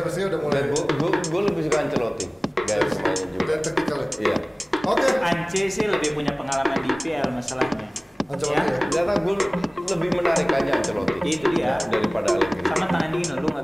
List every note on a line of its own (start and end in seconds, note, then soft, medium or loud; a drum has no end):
0.52 kick loud
0.76 open hi-hat medium
0.89 percussion blips soft
0.89 percussion blips medium
1.00 kick loud
1.13 percussion blips medium
1.24 open hi-hat medium
1.48 kick loud
1.72 open hi-hat medium
1.72 percussion blips soft
1.96 kick loud
2.20 open hi-hat medium
2.44 kick loud
2.57 percussion blips soft
2.68 open hi-hat medium
2.81 percussion blips medium
2.92 kick loud
3.05 percussion blips medium
3.16 open hi-hat medium
3.40 kick loud
3.40 percussion blips soft
3.64 open hi-hat medium
3.77 percussion blips medium
3.88 kick loud
4.12 open hi-hat medium
4.25 percussion blips soft
4.36 kick loud
4.60 open hi-hat medium
4.73 percussion blips medium
4.84 kick loud
4.97 percussion blips medium
5.08 open hi-hat medium
5.08 percussion blips soft
5.32 kick loud
5.56 open hi-hat medium
5.80 kick loud
5.93 percussion blips soft
6.04 open hi-hat medium
6.28 kick loud
6.52 open hi-hat medium
6.65 percussion blips medium
6.76 kick loud
6.76 percussion blips soft
6.89 percussion blips medium
7.00 open hi-hat medium
7.24 kick loud
7.48 open hi-hat medium
7.61 percussion blips soft
7.61 percussion blips medium
7.72 kick loud
7.96 open hi-hat medium
8.20 kick loud
8.33 8.36 F3 medium
8.44 open hi-hat medium
8.57 8.65 F1 medium
8.57 percussion blips soft
8.57 percussion blips medium
8.68 8.75 F3 loud
8.68 kick loud
8.81 8.98 C2 loud
8.81 percussion blips medium
8.92 8.97 F4 medium
8.92 open hi-hat medium
9.05 9.13 F2 medium
9.16 9.26 C2 loud
9.16 9.19 F3 medium
9.16 kick loud
9.40 9.50 F1 medium
9.40 open hi-hat medium
9.40 percussion blips soft
9.53 9.70 C2 medium
9.53 9.59 F3 loud
9.64 kick loud
9.77 9.85 F1 medium
9.77 9.81 F4 medium
9.88 open hi-hat medium
10.01 10.04 F3 medium
10.12 kick loud
10.25 percussion blips soft
10.36 10.43 F3 loud
10.36 open hi-hat medium
10.49 10.57 F1 medium
10.49 percussion blips medium
10.60 10.65 F4 medium
10.60 kick loud
10.73 10.90 C2 medium
10.73 percussion blips medium
10.84 10.87 F3 medium
10.84 open hi-hat medium
10.97 11.05 F2 medium
11.08 11.18 C2 loud
11.08 kick loud
11.08 percussion blips soft
11.21 11.27 F3 loud
11.32 11.42 F1 medium
11.32 open hi-hat medium
11.45 11.62 C2 medium
11.45 11.49 F4 medium
11.45 percussion blips medium
11.56 kick loud
11.69 11.77 F1 medium
11.69 11.72 F3 medium
11.80 open hi-hat medium
11.93 percussion blips soft
12.04 12.11 F3 loud
12.04 kick loud
12.28 12.33 F4 medium
12.28 open hi-hat medium
12.41 12.49 F1 loud
12.41 percussion blips medium
12.52 12.55 F3 medium
12.52 kick loud
12.65 12.82 C2 medium
12.65 percussion blips medium
12.76 open hi-hat medium
12.76 percussion blips soft
12.89 12.97 F2 medium
12.89 12.95 F3 loud
13.00 13.10 C2 loud
13.00 kick loud
13.13 13.17 F4 medium
13.24 13.34 F1 medium
13.24 open hi-hat medium
13.37 13.53 C2 medium
13.37 13.40 F3 medium
13.48 kick loud